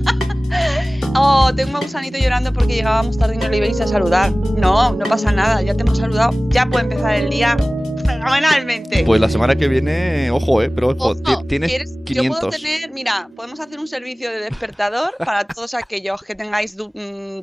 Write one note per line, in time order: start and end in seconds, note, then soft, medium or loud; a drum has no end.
0.00 1.02 B1 medium
0.00 0.97 D3 soft
0.00 1.38 F#3 medium
0.00 0.97 A3 soft
0.00 0.97 C#4 medium
0.00 1.36 F#4 medium
0.00 closed hi-hat soft
0.21 cross-stick loud
0.21 closed hi-hat medium
0.44 closed hi-hat soft
0.61 closed hi-hat medium
0.84 closed hi-hat soft
1.01 1.68 C#2 medium
1.01 2.57 E3 medium
1.01 2.57 B3 soft
1.01 2.57 D#4 medium
1.01 closed hi-hat medium
1.23 closed hi-hat soft
1.41 kick medium
1.41 closed hi-hat medium
1.63 closed hi-hat soft
1.81 cross-stick loud
1.81 closed hi-hat medium
2.03 closed hi-hat soft
2.21 2.61 G#1 medium
2.21 kick medium
2.21 closed hi-hat medium
2.43 closed hi-hat soft
2.60 4.18 A#1 medium
2.60 4.18 C#3 soft
2.60 3.38 G#3 soft
2.60 3.42 C4 medium
2.60 3.43 G#4 medium
2.60 kick loud
2.60 closed hi-hat medium
2.83 closed hi-hat soft
3.01 cross-stick soft
3.01 closed hi-hat medium
3.21 kick medium
3.21 closed hi-hat soft
3.41 3.62 C4 medium
3.41 3.63 C5 medium
3.41 cross-stick medium
3.41 closed hi-hat medium
3.62 3.81 A#3 medium
3.62 3.79 A#4 medium
3.62 closed hi-hat soft
3.81 4.22 G#3 medium
3.81 4.46 G#4 medium
3.81 closed hi-hat soft
4.05 closed hi-hat soft
4.22 4.91 F#1 medium
4.22 5.41 E3 soft
4.22 5.05 G#3 soft
4.22 4.44 A3 medium
4.22 closed hi-hat medium
4.43 4.62 A3 medium
4.43 4.62 A4 medium
4.43 closed hi-hat soft
4.62 5.02 C#4 medium
4.62 5.05 C#5 medium
4.62 kick medium
4.62 closed hi-hat medium
4.86 closed hi-hat soft
5.04 5.84 G#3 medium
5.04 5.83 G#4 medium
5.04 cross-stick loud
5.04 closed hi-hat medium
5.27 5.43 A1 medium
5.27 kick medium
5.27 closed hi-hat soft
5.46 5.88 A1 medium
5.46 closed hi-hat medium
5.70 closed hi-hat soft
5.87 7.59 B1 medium
5.87 7.12 D3 soft
5.87 6.69 A3 medium
5.87 7.12 C#4 soft
5.87 6.75 A4 medium
5.87 kick medium
5.87 closed hi-hat medium
6.12 cross-stick soft
6.12 closed hi-hat soft
6.31 cross-stick soft
6.31 closed hi-hat medium
6.51 kick medium
6.51 closed hi-hat soft
6.73 6.95 B3 medium
6.73 6.94 B4 medium
6.73 cross-stick medium
6.73 closed hi-hat medium
6.96 7.15 D4 medium
6.96 7.16 D5 medium
6.96 closed hi-hat soft
7.16 7.37 C#4 medium
7.16 7.35 C#5 medium
7.16 closed hi-hat soft
7.42 closed hi-hat soft
7.59 8.34 C#2 medium
7.59 8.21 E3 soft
7.59 8.21 B3 soft
7.59 8.92 D#4 medium
7.59 8.91 D#5 medium
7.59 kick medium
7.59 closed hi-hat medium
7.84 closed hi-hat soft
8.05 kick medium
8.05 closed hi-hat soft
8.30 closed hi-hat soft
8.50 cross-stick medium
8.50 closed hi-hat medium
8.75 closed hi-hat soft
8.92 12.18 D#2 medium
8.92 12.14 A#3 medium
8.92 12.16 D#4 medium
8.92 kick medium
8.96 12.18 F4 medium
8.96 12.20 F#4 medium
8.96 ride medium
9.01 12.23 C#5 medium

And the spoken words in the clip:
oh, tengo a Gusanito llorando porque llegábamos tarde y no le ibais a saludar. No, no pasa nada, ya te hemos saludado. Ya puede empezar el día fenomenalmente. Pues la semana que viene, ojo, eh, pero ojo, Ojo, ti- tienes ¿quieres- Yo 500. puedo tener, mira, podemos hacer un servicio de despertador para todos aquellos que tengáis mm,